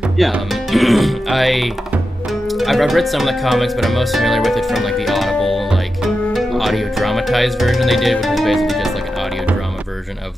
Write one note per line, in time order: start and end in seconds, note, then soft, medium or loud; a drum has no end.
0.03 frame drum medium
0.03 darbuka dum loud
0.34 frame drum medium
0.51 0.66 C4 medium
0.68 1.77 G3 medium
0.98 darbuka tek medium
0.98 frame drum medium
1.30 darbuka tek medium
1.30 frame drum medium
1.39 darbuka ka medium
1.47 darbuka tek medium
1.54 darbuka ka medium
1.62 darbuka tek medium
1.71 darbuka ka medium
1.78 darbuka tek medium
1.86 darbuka ka medium
1.93 frame drum medium
1.93 darbuka dum medium
2.19 2.25 B4 soft
2.25 2.59 G#3 medium
2.25 2.56 G#4 medium
2.25 2.29 B4 medium
2.25 darbuka tek medium
2.25 frame drum medium
2.55 2.67 B4 medium
2.55 darbuka ka soft
2.59 2.64 B3 medium
2.65 2.71 G#3 medium
2.65 2.88 B4 medium
2.73 2.90 B3 medium
2.86 3.19 C4 medium
2.86 3.18 C5 medium
2.86 darbuka tek medium
2.86 frame drum medium
3.20 3.52 C4 medium
3.20 3.78 C5 medium
3.20 darbuka tek medium
3.20 frame drum medium
3.51 3.84 B3 medium
3.51 darbuka ka soft
3.82 4.13 C4 medium
3.82 4.45 C5 medium
3.82 darbuka dum medium
3.82 frame drum medium
4.14 4.46 D4 medium
4.14 darbuka tek medium
4.14 frame drum medium
4.44 4.68 B3 medium
4.44 5.09 B4 medium
4.44 darbuka ka soft
4.69 4.76 B3 medium
4.76 5.07 C4 medium
4.76 darbuka tek medium
4.76 frame drum medium
5.07 5.14 D4 medium
5.07 5.22 D5 medium
5.07 darbuka tek medium
5.07 frame drum medium
5.15 5.21 D#4 medium
5.21 5.67 D4 medium
5.21 5.68 D5 medium
5.40 darbuka ka soft
5.71 darbuka dum medium
5.71 frame drum medium
5.96 6.05 B4 soft
6.02 6.35 G#3 medium
6.02 6.37 G#4 medium
6.02 darbuka tek medium
6.02 frame drum medium
6.34 6.67 B3 medium
6.34 6.65 B4 medium
6.34 darbuka ka soft
6.65 6.95 C4 medium
6.65 6.95 C5 medium
6.65 darbuka tek medium
6.65 frame drum medium
6.96 7.29 C4 medium
6.96 7.57 C5 medium
6.96 darbuka tek medium
6.96 frame drum medium
7.27 7.60 B3 medium
7.27 darbuka ka soft
7.60 7.67 C4 medium
7.60 8.25 C5 medium
7.60 frame drum medium
7.60 darbuka dum medium
7.68 7.72 C4 medium
7.74 7.81 C4 medium
7.82 7.90 C4 medium
7.91 7.97 C4 medium
7.91 darbuka tek medium
7.91 frame drum medium
7.98 8.04 C4 medium
8.05 8.13 C4 medium
8.22 8.37 D4 medium
8.22 8.39 D5 medium
8.22 darbuka ka soft
8.37 8.69 D#4 medium
8.37 8.72 D#5 medium
8.54 darbuka tek medium
8.54 frame drum medium
8.69 8.86 D4 medium
8.69 8.88 D5 medium
8.85 9.44 C4 medium
8.85 9.49 C5 medium
8.85 darbuka tek medium
8.85 frame drum medium
8.93 darbuka ka medium
9.01 darbuka tek medium
9.09 darbuka ka medium
9.16 darbuka tek medium
9.24 darbuka ka medium
9.31 darbuka tek medium
9.39 darbuka ka medium
9.47 darbuka dum medium
9.47 frame drum loud
9.78 darbuka tek medium